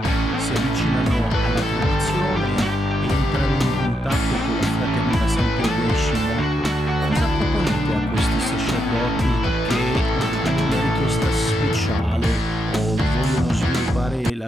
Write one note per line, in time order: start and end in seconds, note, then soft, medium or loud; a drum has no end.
0.00 1.29 A2 medium
0.00 1.79 A4 medium
0.00 1.80 E5 medium
0.04 0.28 A1 loud
0.04 1.30 E3 medium
0.04 1.29 A3 loud
0.04 0.32 C#4 loud
0.04 1.80 C#6 medium
0.04 kick loud
0.04 open hi-hat medium
0.29 0.52 A1 medium
0.34 1.04 C#4 medium
0.53 0.77 A1 loud
0.53 snare loud
0.53 open hi-hat medium
0.78 1.03 A1 medium
0.78 1.81 E3 medium
0.78 1.80 A3 medium
0.82 1.81 A2 medium
1.06 1.30 A1 loud
1.06 kick loud
1.06 open hi-hat medium
1.11 1.17 E4 loud
1.30 1.54 A1 loud
1.30 1.55 A2 medium
1.30 1.56 E3 medium
1.30 1.55 A3 medium
1.30 kick medium
1.35 1.59 B4 loud
1.55 1.79 A1 loud
1.55 1.80 A2 medium
1.55 1.81 E3 medium
1.55 1.81 A3 medium
1.55 snare loud
1.55 open hi-hat medium
1.63 1.85 A4 medium
1.80 2.06 G1 medium
1.80 3.07 G2 medium
1.80 3.08 D3 medium
1.80 3.08 G3 medium
1.80 4.08 B4 medium
1.80 4.08 G5 medium
1.80 4.08 D6 medium
1.80 kick loud
1.86 2.09 A4 loud
2.06 2.30 G1 loud
2.06 2.35 A4 medium
2.06 open hi-hat medium
2.32 2.56 G1 medium
2.32 2.60 G4 medium
2.56 3.05 G1 loud
2.56 3.83 G2 medium
2.56 3.84 D3 medium
2.56 3.85 G3 medium
2.56 snare loud
2.56 open hi-hat medium
2.62 3.84 G4 medium
3.09 3.56 G1 loud
3.09 3.33 G2 medium
3.09 3.34 D3 medium
3.09 3.33 G3 medium
3.09 kick loud
3.09 open hi-hat medium
3.34 3.85 G2 medium
3.34 3.84 D3 medium
3.34 3.84 G3 medium
3.34 kick medium
3.59 4.07 B1 medium
3.59 snare loud
3.59 open hi-hat medium
4.10 4.35 A1 medium
4.10 5.36 A2 medium
4.10 5.37 E3 loud
4.10 5.37 A3 medium
4.10 4.34 C#4 loud
4.10 12.19 A4 medium
4.10 5.87 E5 medium
4.10 5.87 C#6 medium
4.10 kick loud
4.10 crash loud
4.36 4.60 A1 medium
4.36 5.15 C#4 medium
4.62 4.85 A1 loud
4.62 snare loud
4.62 open hi-hat medium
4.85 5.10 A1 medium
4.85 5.87 A2 medium
4.85 5.87 E3 medium
4.85 5.91 A3 medium
5.10 5.36 A1 medium
5.10 5.38 E4 loud
5.10 kick loud
5.10 open hi-hat medium
5.37 5.62 A1 medium
5.37 5.61 A2 medium
5.37 5.62 E3 medium
5.37 5.65 A3 loud
5.37 5.60 B4 loud
5.37 kick medium
5.37 snare soft
5.61 5.87 A1 medium
5.61 5.87 A2 medium
5.61 5.88 E3 medium
5.61 6.15 A4 loud
5.61 snare loud
5.61 open hi-hat medium
5.65 5.89 A3 medium
5.87 6.13 D2 medium
5.87 7.13 D3 medium
5.87 7.16 A3 medium
5.87 7.15 D4 medium
5.87 8.16 F#5 medium
5.87 8.15 D6 medium
5.87 kick loud
6.14 6.38 D2 loud
6.14 6.41 A4 loud
6.14 open hi-hat medium
6.38 6.63 D2 medium
6.38 6.64 F#4 medium
6.63 7.11 D2 loud
6.63 7.90 D3 medium
6.63 8.16 A3 medium
6.63 7.91 D4 loud
6.63 6.87 F#4 loud
6.63 snare loud
6.63 open hi-hat medium
6.88 7.12 F#4 loud
7.12 7.63 D2 medium
7.12 7.39 D3 medium
7.12 7.41 A3 medium
7.12 7.67 E4 loud
7.12 open hi-hat medium
7.16 7.38 D4 medium
7.16 kick loud
7.40 7.91 D3 medium
7.40 8.18 A3 medium
7.40 7.90 D4 loud
7.40 kick medium
7.64 8.13 B1 loud
7.64 8.01 D4 medium
7.64 snare loud
7.64 open hi-hat medium
8.16 8.41 A1 loud
8.16 9.45 A2 loud
8.16 9.45 E3 loud
8.16 9.43 A3 loud
8.16 8.41 C#4 loud
8.16 12.19 E5 medium
8.16 12.19 C#6 medium
8.16 kick loud
8.16 open hi-hat medium
8.41 8.66 A1 medium
8.41 8.90 C#4 medium
8.67 8.91 A1 loud
8.67 snare loud
8.67 open hi-hat medium
8.90 9.17 A1 medium
8.90 9.92 A2 medium
8.90 9.93 E3 medium
8.90 9.95 A3 loud
8.96 9.21 C#4 medium
9.19 9.43 A1 medium
9.19 9.43 E4 medium
9.19 kick loud
9.19 open hi-hat medium
9.43 9.67 A1 loud
9.43 9.68 A2 medium
9.43 9.70 E3 medium
9.43 9.71 A3 loud
9.43 9.70 B4 loud
9.43 kick medium
9.43 snare soft
9.68 9.92 A1 loud
9.68 9.93 A2 medium
9.68 9.94 E3 medium
9.68 9.96 A3 loud
9.68 10.21 A4 medium
9.68 snare loud
9.68 open hi-hat medium
9.94 10.18 A1 medium
9.94 11.19 A2 medium
9.94 11.21 E3 medium
9.94 11.21 A3 loud
9.94 kick loud
10.19 10.43 A1 loud
10.19 10.45 A4 loud
10.19 snare medium
10.19 open hi-hat medium
10.33 snare medium
10.43 10.68 A1 medium
10.43 10.73 E4 medium
10.43 snare medium
10.58 snare medium
10.69 11.17 A1 loud
10.69 11.96 A2 medium
10.69 11.96 E3 medium
10.69 11.97 A3 loud
10.69 11.69 A4 medium
10.69 open hi-hat medium
10.69 high tom medium
10.83 high tom medium
10.96 high tom medium
11.09 mid tom medium
11.20 11.69 A1 medium
11.20 11.45 A2 medium
11.20 11.46 E3 medium
11.20 11.45 A3 medium
11.20 kick loud
11.20 open hi-hat medium
11.20 mid tom loud
11.35 mid tom medium
11.47 11.97 A2 medium
11.47 11.97 E3 medium
11.47 11.96 A3 medium
11.47 mid tom loud
11.59 mid tom medium
11.71 12.19 E2 medium
11.71 mid tom loud
11.71 open hi-hat medium
11.85 floor tom medium
11.99 floor tom loud
12.11 floor tom medium
12.23 12.71 A1 loud
12.23 12.73 A2 medium
12.23 12.73 E3 medium
12.23 12.73 A3 loud
12.23 kick loud
12.23 crash medium
12.73 12.97 A1 medium
12.73 12.95 A2 medium
12.73 12.95 E3 medium
12.73 snare loud
12.73 crash medium
12.88 snare soft
12.99 13.35 D2 medium
12.99 13.37 D3 loud
12.99 13.37 A3 loud
12.99 13.37 D4 loud
12.99 kick loud
13.24 crash medium
13.37 13.49 A1 medium
13.37 13.49 A2 medium
13.37 13.49 E3 medium
13.37 kick medium
13.49 13.61 A1 medium
13.49 13.63 A2 medium
13.49 13.62 E3 medium
13.49 kick medium
13.62 13.86 E2 loud
13.62 13.88 E3 medium
13.62 13.88 B3 medium
13.62 13.88 E4 loud
13.62 kick medium
13.75 snare loud
13.75 crash medium
13.88 14.11 A1 medium
13.88 14.09 A2 medium
13.88 14.09 E3 medium
13.88 kick loud
14.25 14.30 A1 loud
14.25 14.30 A2 medium
14.25 14.30 E3 medium
14.25 14.30 A3 loud
14.25 kick loud
14.25 crash medium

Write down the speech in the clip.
si avvicinano alla tradizione, entrano in contatto con la fraternità San Pio X Cosa proponete a questi sacerdoti che mm, hanno una richiesta speciale o vogliono sviluppare la